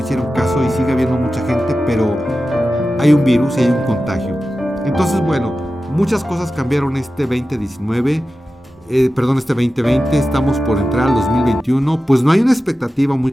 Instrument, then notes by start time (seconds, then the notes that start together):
grand piano
Already playing: F2 C3 A3 C4 F4 C5
0.12 C3
0.35 F2 A4
0.65 C3
0.93 C4
1.23 D#4
1.49 F4 D5
1.78 D#4
2.03 C4
2.25 C3 C5
2.52 A#2 D5
2.79 F3
3.06 A#3
3.32 D4
3.57 C3 C5
3.90 G3
4.24 A#3
4.58 D4 D5
4.92 F2 A3 C4 F4 G5
6.24 F5
9.84 D2 D5
10.16 A3
10.48 D4
10.80 F4
11.08 A4 A5
11.38 F4